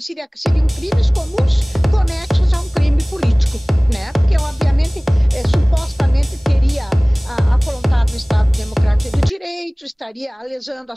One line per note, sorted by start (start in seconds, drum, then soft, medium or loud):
0.46 kick loud
0.69 open hi-hat medium
0.92 kick loud
1.15 open hi-hat medium
1.38 kick loud
1.61 open hi-hat medium
1.75 kick medium
1.84 kick loud
2.08 open hi-hat medium
2.22 open hi-hat medium
2.31 kick loud
2.54 open hi-hat loud
2.77 kick loud
3.00 open hi-hat loud
3.23 kick loud
3.46 open hi-hat loud
3.69 kick loud
3.92 open hi-hat loud
4.15 kick loud
4.38 open hi-hat loud
4.61 kick loud
4.84 open hi-hat loud
5.08 kick loud
5.31 open hi-hat loud
5.45 kick medium
5.54 kick loud
5.77 open hi-hat loud
5.91 open hi-hat medium
6.00 kick loud
6.23 open hi-hat loud
6.46 kick loud
6.69 open hi-hat loud
6.92 kick loud
7.15 open hi-hat loud
7.38 kick loud
7.61 open hi-hat loud
7.84 kick loud
8.08 open hi-hat loud
8.31 kick loud
8.54 open hi-hat loud
8.77 kick loud
9.00 open hi-hat loud
9.14 kick medium
9.23 kick loud